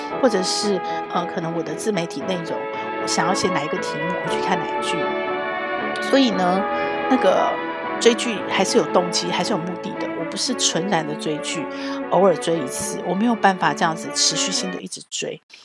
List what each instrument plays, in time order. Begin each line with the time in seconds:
Already playing: harp B2 F#3 D4 F#4 D5 F#5, french horn section D4, trumpet section A4, violin section A5
0.10 double bass section E1, cello section E2, trombone section E3 B3, harp E3, viola section B3 E4, french horn section E4, trumpet section G#4, violin section E5 G#5, concert bass drum, snare
0.29 harp E4
0.36 double bass section E1, cello section E2, viola section B3 E4, violin section E5
0.46 harp B4, snare
0.62 double bass section E1, cello section E2, french horn section B3, viola section B3 E4, violin section E5, harp E5, concert bass drum, snare
0.81 harp E6
0.88 double bass section E1, cello section E2, viola section B3 E4, french horn section E4, violin section E5
0.98 harp E5
1.02 snare
1.14 double bass section E1, cello section E2, trombone section E3 B3, viola section B3 E4, harp B3, violin section E5, concert bass drum, snare
1.33 harp E4
1.41 double bass section E1, cello section E2, viola section B3 E4, violin section E5, snare
1.50 harp B4
1.55 snare
1.66 double bass section E1, cello section E2, viola section B3 E4, french horn section G#4, violin section E5, harp E5, concert bass drum, snare
1.85 harp E6
1.93 double bass section E1, cello section E2, viola section B3 E4, violin section E5, snare
2.03 harp E5
2.20 double bass section A1, cello section A2, harp A2, trombone section E3 C#4, viola section A3 E4, trumpet section E4, violin section C#5 E5, concert bass drum, snare, crash
2.34 snare
2.39 harp C#4
2.47 trumpet section A4, violin section A5, snare
2.56 harp E5
2.72 double bass section A1, cello section A2, viola section C#3, harp C#5, concert bass drum, snare
2.91 harp E5
2.98 double bass section A1, cello section A2, viola section A3
3.08 harp C#5
3.23 double bass section A1, cello section A2, harp E3, viola section E3, trombone section E3 C#4, french horn section C#4, trumpet section C#5, violin section C#6, concert bass drum
3.41 harp C#4
3.50 snare
3.58 harp E5
3.75 double bass section A1, cello section A2, viola section A3, french horn section D4, trumpet section B4, harp C#5, violin section B5, concert bass drum, snare
3.93 harp E5
4.01 double bass section A1, cello section A2, viola section E3, french horn section E4, snare
4.10 harp C#5, snare
4.26 cello section D2, double bass section D2, trombone section D3 D4, harp D3, viola section A3 F#4, french horn section F#4, trumpet section A4, violin section D5 A5, concert bass drum, snare
4.45 harp D4
4.52 french horn section E4
4.61 harp D5, snare
4.77 cello section D2, double bass section D2, viola section D3, harp F#4, french horn section F#4, trumpet section A4, violin section A5, concert bass drum, snare
4.95 harp F#5
5.02 cello section D2, double bass section D2, viola section A3, french horn section E4
5.12 harp D5, snare
5.27 double bass section D2, cello section D2, trombone section D3 D4, viola section F#3, harp A3, trumpet section F#4, violin section F#5, concert bass drum, snare
5.46 harp D4
5.53 snare
5.63 harp D5, snare
5.78 double bass section D2, cello section D2, viola section A3, french horn section D4, harp F#4, concert bass drum, snare
5.97 harp F#5
6.04 double bass section D2, cello section D2, viola section F#3, french horn section C#4, snare
6.14 harp D5
6.30 double bass section E1, timpani E2, cello section E2, trombone section E3 D4, viola section E3 E4, harp E3, french horn section B3, trumpet section D4, violin section D5, concert bass drum, snare
6.44 snare
6.48 harp D4
6.57 trumpet section G#4, violin section G#5, snare
6.66 harp B4
6.81 french horn section C#4, harp D5, concert bass drum, snare
7.00 harp E5
7.07 french horn section B3
7.16 harp D5
7.32 trombone section E3 D4, viola section E3 E4, harp B3, french horn section D4, trumpet section B4, violin section D5 B5, concert bass drum
7.51 harp D4
7.58 french horn section E4, snare
7.84 double bass section G#1, cello section G#2, trumpet section F#4, harp D5, violin section F#5, concert bass drum, snare
8.02 harp E5
8.10 snare
8.19 harp D5, violin section G#5, snare
8.25 trumpet section G#4
8.35 double bass section A1, timpani A2, harp A2, cello section A2, trombone section E3 C#4, viola section E3 E4, french horn section C#4, trumpet section A4, violin section C#5 A5, concert bass drum, snare
8.54 harp C#4
8.71 harp A4
8.88 harp C#5, concert bass drum, snare
9.06 harp E5
9.24 harp C#5
9.41 harp E3, trombone section E3 C#4, concert bass drum, snare
9.59 harp C#4
9.76 harp A4
9.94 cello section E4, harp C#5, concert bass drum, snare
10.11 harp E5
10.20 cello section D4
10.28 harp C#5
10.45 harp F#2, double bass section F#2, cello section C#4, viola section F#4, violin section A4 C#5
10.63 harp C#3
10.72 double bass section F#2, cello section B3, viola section F#4, violin section A4 C#5
10.81 harp F#4
10.98 double bass section F#2, cello section A3, viola section F#4, violin section A4 C#5, harp A4
11.15 harp C#5
11.23 double bass section F#2, cello section D4, viola section F#4, violin section A4 C#5
11.32 harp F#4
11.49 harp F#2, double bass section F#2, cello section C#4, viola section F#4, violin section A4 C#5
11.66 harp C#3
11.75 double bass section F#2, viola section F#4, violin section A4 C#5
11.83 harp F#4
12.00 double bass section F#2, cello section B3, viola section F#4, harp A4, violin section A4 C#5
12.18 harp C#5
12.26 double bass section F#2, viola section F#4, violin section A4 C#5
12.34 harp F#4
12.51 double bass section F#2, timpani F#2, harp F#2, cello section A3, viola section F#4, violin section A4 D5
12.69 harp F#3
12.76 double bass section F#2, cello section G#3, viola section F#4, violin section A4 D5
12.86 harp F#4
13.02 double bass section F#2, cello section F#3, viola section F#4, harp A4, violin section A4 D5
13.19 harp D5
13.27 double bass section F#2, cello section G#3, viola section F#4, violin section A4 D5
13.37 harp F#4
13.53 harp F#2, double bass section F#2, cello section A3, viola section F#4, violin section A4 D5
13.69 harp F#3
13.78 double bass section F#2, viola section F#4, violin section A4 D5
13.87 harp F#4
14.03 double bass section F#2, cello section D4, viola section F#4, harp A4, violin section A4 D5
14.21 harp D5
14.29 double bass section F#2, cello section C#4, viola section F#4, violin section A4 D5
14.38 harp F#4
14.54 double bass section B1, harp B2, cello section B3, violin section F#4 D#5, viola section F#4
14.72 harp F#3